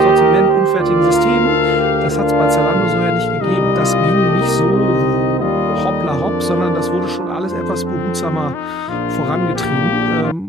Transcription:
0.00 0.52 D#2 medium
0.00 0.77 G4 loud
0.00 0.50 A#4 medium
0.00 0.14 C5 medium
0.00 0.50 D#5 medium
0.16 0.47 A#4 medium
0.48 0.81 C5 medium
0.79 2.77 D2 medium
0.79 1.81 F4 loud
0.79 2.07 A#4 medium
0.79 1.12 D5 medium
0.79 2.06 F5 medium
1.13 1.47 A#4 medium
1.45 1.76 A4 medium
1.77 2.09 G4 medium
2.10 3.05 D4 loud
2.10 3.12 F4 medium
2.10 2.78 A#4 medium
2.10 3.43 F5 medium
2.76 3.40 A#1 medium
2.76 3.41 A4 medium
3.41 5.41 C2 medium
3.41 4.19 G3 medium
3.41 3.71 D#4 medium
3.41 4.70 G4 medium
3.41 4.72 D#5 medium
3.73 4.06 F4 medium
4.07 4.72 G4 medium
4.25 4.40 A3 medium
4.41 4.76 A#3 medium
4.72 5.42 C4 medium
4.72 5.43 D#4 medium
4.72 5.38 G4 medium
4.72 5.38 D#5 medium
5.40 6.08 D#2 soft
5.40 6.08 G3 medium
5.40 5.77 F4 medium
5.40 5.76 G4 soft
5.40 6.10 D#5 medium
5.75 6.09 D#4 medium
5.75 6.11 A4 soft
6.08 7.17 F2 medium
6.08 8.51 F3 medium
6.08 8.52 D4 medium
6.08 7.19 A#4 medium
6.08 7.19 D5 medium
7.49 8.53 F2 soft
7.49 8.53 A4 medium
7.49 7.83 C5 soft
7.85 8.55 C4 medium
8.54 8.90 D#4 medium
8.88 10.32 A#1 soft
8.88 9.52 F3 soft
8.88 9.24 A#3 soft
8.88 9.25 D4 soft
8.88 9.55 F4 medium
9.23 9.56 C4 soft
9.23 9.59 C4 soft
9.56 10.22 D3 soft
9.56 10.26 A#3 soft
9.56 9.90 A#3 soft
9.56 10.22 G4 medium
9.91 10.23 D4 soft
10.23 10.32 D3 soft
10.23 10.32 C4 soft
10.23 10.32 D4 soft
10.23 10.32 F4 medium

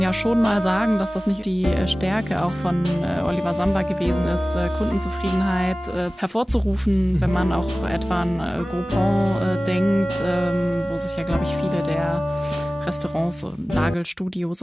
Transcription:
0.00 1.61 G#1 medium
0.00 1.63 G3 soft
0.00 1.64 F4 soft
0.08 1.66 D#4 medium
0.44 brush sweep soft
0.44 snare soft
0.44 hi-hat pedal soft
1.64 3.22 D2 medium
1.64 4.06 D3 soft
1.64 4.06 G3 soft
1.64 4.04 C4 soft
1.64 4.06 F4 soft
1.64 brush sweep soft
2.48 2.84 C4 medium
2.85 4.03 D4 medium
2.85 brush sweep soft
2.85 snare soft
2.85 hi-hat pedal soft
3.26 3.63 E2 soft
3.65 4.03 D2 soft
4.04 6.04 C#2 medium
4.04 6.47 B3 soft
4.04 4.92 D#4 medium
4.04 brush sweep soft
4.10 6.50 F4 soft
4.15 6.52 A#4 soft
4.91 6.50 F4 medium
5.26 brush sweep soft
5.26 snare soft
5.26 hi-hat pedal soft
6.08 muted upright bass stroke soft
6.47 8.86 C2 medium
6.47 brush sweep soft
7.27 8.89 G3 soft
7.33 7.76 G3 medium
7.33 8.92 A3 soft
7.39 8.93 E4 soft
7.68 brush sweep soft
7.68 snare soft
7.68 hi-hat pedal soft
7.75 8.53 A3 medium
8.58 8.99 B3 medium
8.89 11.27 A1 medium
8.89 11.31 G3 soft
8.89 11.32 C#4 soft
8.89 11.33 F4 soft
8.89 brush sweep soft
8.89 snare soft
8.98 11.40 C#4 medium
10.09 brush sweep soft
10.09 snare soft
10.09 hi-hat pedal soft
11.30 13.69 D2 medium
11.30 13.72 D3 soft
11.30 13.69 A3 soft
11.30 13.73 C4 soft
11.30 brush sweep soft
11.35 13.58 D4 medium
11.35 13.74 F4 soft
12.51 brush sweep soft
12.51 snare soft
12.51 hi-hat pedal soft
13.70 13.94 G1 medium
13.70 13.94 G3 soft
13.70 13.94 B3 soft
13.70 brush sweep soft
13.70 snare soft
13.77 13.94 B3 medium
13.77 13.94 F4 soft
13.77 13.94 G#4 soft

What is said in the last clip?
ja schon mal sagen, dass das nicht die äh, Stärke auch von äh, Oliver Samba gewesen ist, äh, Kundenzufriedenheit äh, hervorzurufen, mhm. wenn man auch etwa an äh, Groupon äh, denkt, ähm, wo sich ja, glaube ich, viele der Restaurants, Nagelstudios